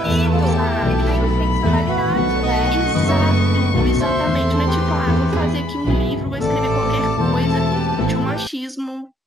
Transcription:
<<
  \new Staff \with { instrumentName = "Violin" } { \time 4/4 \key a \minor \tempo 4 = 114 a''2 b''2 | cis'''1 | c'''2 b''4. r8 | a''1 | }
  \new Staff \with { instrumentName = "Bandoneon" } { \time 4/4 \key a \minor <e' b'>8 <f' a'>16 <e' g'>4. r8. <b' e''>8 <fis' b'>8~ | <fis' b'>8 <dis'' fis''>4 <b' dis''>16 <cis'' e''>16 <b' dis''>4 r8 <c'' e''>8~ | <c'' e''>8 <a' c''>16 <g' b'>4. r4. r16 | <a' d''>4. <a' c''>8 <e' a'>8 <g' b'>8 <e' a'>8 <g' b'>8 | }
  \new Staff \with { instrumentName = "Hollow-body jazz guitar" } { \time 4/4 \key a \minor r1 | r1 | r2 gis'4 e'8. r16 | r1 | }
  \new Staff \with { instrumentName = "String section" } { \time 4/4 \key a \minor <b e' a'>4. <b e' a'>4. <b e' a'>8 r8 | <b dis' a'>4. <b dis' a'>4. <b dis' a'>8 r8 | <c' e' a'>4. <c' e' a'>8 <b e' gis'>8 r8 <b e' gis'>8 r8 | <c' e' a'>4. <c' e' a'>4. <c' e' a'>8 r8 | }
  \new Staff \with { instrumentName = "Grand piano" } { \clef bass \time 4/4 \key a \minor <e, e a b a'>4. <b,, b, e a b a'>4. <e, e a b a'>8 r32 gis,,32 a,,32 bes,,32 | <b,, b, dis a b fis'>4. <fis,, fis, dis a b fis'>4. <b,, b, dis a b fis'>8 r32 cis,32 d,32 dis,32 | <e, e a c' a'>4. <e, e a c' a'>8 <e, e gis b gis'>8 r8 <b,, b, e gis b gis'>8 r32 fis,,32 g,,32 gis,,32 | <a,, a, e a c' a'>4. <e,, e, e a c' a'>4. <a,, a, e a c' a'>8 r8 | }
  \new Staff \with { instrumentName = "Double bass" } { \clef bass \time 4/4 \key a \minor e,4. b,,4. e,8 a,,8 | b,,4. fis,,4. b,,8 d,8 | e,4. e,8 e,8 r8 b,,8 g,,8 | a,,4. e,,4. a,,8 r8 | }
>>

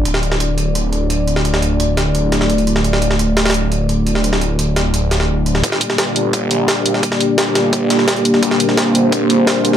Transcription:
<<
  \new Staff \with { instrumentName = "Analog synth pad" } { \time 4/4 \key g \minor \tempo 4 = 172 << { d''1~ | d''1~ | d''1~ | d''1 |
d''1~ | d''1 | c''1 | } \\ { <a d' fis'>1~ | <a d' fis'>1~ | <a d' fis'>1~ | <a d' fis'>1 |
<bes d' g'>1~ | <bes d' g'>1~ | <bes d' g'>1 | } >> }
  \new Staff \with { instrumentName = "Detuned saw bass" } { \clef bass \time 4/4 \key g \minor d,,1~ | d,,1~ | d,,1~ | d,,1 |
g,,8 r8 g,,4. bes,,4. | r4 g,,2~ g,,8 r8 | g,,8 r8 g,,4. bes,,4. | }
  \new DrumStaff \with { instrumentName = "Drums" } \drummode { \time 4/4 hh16 sn16 hh16 sn16 hh8 hh8 hh8 hh8 hh8 hh16 sn16 | hh16 sn16 hh8 hh8 <hh sn>8 hh8 <hh sn>16 sn16 hh16 hh16 hh16 sn16 | hh16 sn16 hh16 sn16 hh8 <hh sn>16 <hh sn>32 <hh sn>32 hh8 hh8 hh8 hh16 sn16 | hh16 sn16 hh8 hh8 <hh sn>8 hh8 <hh sn>16 sn16 r8 hh16 sn16 |
<hh bd>16 sn16 hh16 sn16 <hh bd sn>8 hh8 <hh bd>8 hh8 <hh bd sn>8 hh16 sn16 | <hh bd>16 sn16 hh8 <hh bd sn>8 <hh sn>8 <hh bd>8 <hh sn>16 sn16 <hh bd sn>16 hh16 hh16 sn16 | <hh bd>16 sn16 hh16 sn16 <hh bd sn>8 hh8 <hh bd>8 hh8 <hh bd sn>8 hh16 sn16 | }
>>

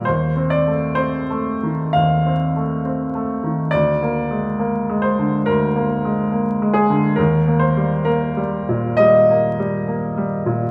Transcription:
<<
  \new Staff \with { instrumentName = "Grand piano" } { \time 4/4 \key ees \major \tempo 4 = 69 c''8 d''8 c''4 f''2 | d''4. c''8 bes'4. aes'8 | bes'8 c''8 bes'4 ees''2 | }
  \new Staff \with { instrumentName = "Grand piano" } { \clef bass \time 4/4 \key ees \major \tuplet 3/2 { ees,8 c'8 a8 c'8 a8 ees8 ees,8 c'8 a8 c'8 a8 ees8 } | \tuplet 3/2 { d,8 bes8 aes8 bes8 aes8 d8 d,8 bes8 aes8 bes8 aes8 d8 } | \tuplet 3/2 { ees,8 bes8 g8 bes8 g8 bes,8 g8 bes8 g8 bes8 g8 bes,8 } | }
>>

